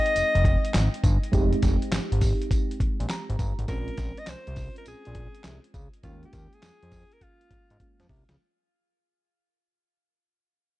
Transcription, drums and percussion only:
0.06 closed hi-hat
0.16 closed hi-hat, tambourine
0.35 closed hi-hat
0.45 kick, closed hi-hat
0.65 closed hi-hat
0.74 snare, clap, closed hi-hat, tambourine
0.94 closed hi-hat
1.04 kick, closed hi-hat, tambourine
1.23 closed hi-hat
1.33 kick, closed hi-hat, tambourine
1.53 closed hi-hat
1.62 kick, snare, closed hi-hat, tambourine
1.82 closed hi-hat
1.92 snare, clap, closed hi-hat, tambourine
2.12 closed hi-hat
2.21 kick, open hi-hat, tambourine
2.42 closed hi-hat
2.51 kick, closed hi-hat, tambourine
2.71 closed hi-hat
2.80 kick, closed hi-hat
3.00 closed hi-hat
3.10 snare, clap, closed hi-hat, tambourine
3.30 closed hi-hat
3.39 kick, closed hi-hat, tambourine
3.59 closed hi-hat
3.68 kick, closed hi-hat, tambourine
3.88 closed hi-hat
3.97 kick, snare, closed hi-hat, tambourine
4.17 closed hi-hat
4.27 snare, clap, closed hi-hat, tambourine
4.47 closed hi-hat
4.56 kick, open hi-hat, tambourine
4.76 closed hi-hat
4.85 closed hi-hat, tambourine
5.05 closed hi-hat
5.15 kick, closed hi-hat
5.35 closed hi-hat
5.44 snare, clap, closed hi-hat, tambourine
5.64 closed hi-hat
5.74 kick, closed hi-hat, tambourine
5.93 closed hi-hat
6.03 kick, closed hi-hat, tambourine
6.23 closed hi-hat
6.33 kick, snare, closed hi-hat, tambourine
6.53 closed hi-hat
6.62 snare, clap, closed hi-hat, tambourine
6.82 closed hi-hat
6.91 kick, open hi-hat, tambourine
7.12 closed hi-hat
7.21 kick, closed hi-hat
7.41 closed hi-hat
7.51 kick, closed hi-hat
7.70 closed hi-hat
7.80 kick, closed hi-hat
8.00 snare, closed hi-hat
8.09 kick, open hi-hat
8.29 snare, closed hi-hat

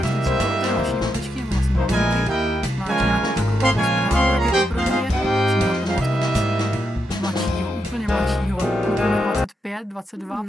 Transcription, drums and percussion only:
0.03 kick, snare, ride
0.26 kick, ride
0.40 kick, hi-hat pedal, ride
0.64 snare, ride
0.77 kick
1.01 snare
1.14 kick, hi-hat pedal, ride
1.38 ride
1.51 kick, snare, ride
1.75 kick
1.89 kick, hi-hat pedal, ride
2.12 ride
2.26 kick, ride
2.63 kick, hi-hat pedal, ride
2.86 ride
3.00 kick, ride
3.23 snare
3.37 kick, hi-hat pedal, ride
3.60 ride
3.74 kick
4.11 kick, hi-hat pedal, ride
4.48 kick, ride
4.72 kick
4.86 kick, hi-hat pedal, ride
5.10 kick, crash
5.61 kick, hi-hat pedal, ride
5.73 snare
5.85 snare
5.97 kick, ride
6.21 snare, ride
6.35 kick, hi-hat pedal, ride
6.59 snare, ride
6.73 kick, ride
6.96 kick
7.10 snare, hi-hat pedal
7.23 snare
7.35 snare
7.47 kick, crash
7.84 kick, hi-hat pedal, ride
8.08 kick, crash
8.59 kick, hi-hat pedal, ride
8.83 ride
8.97 kick, ride
9.34 kick, hi-hat pedal, ride

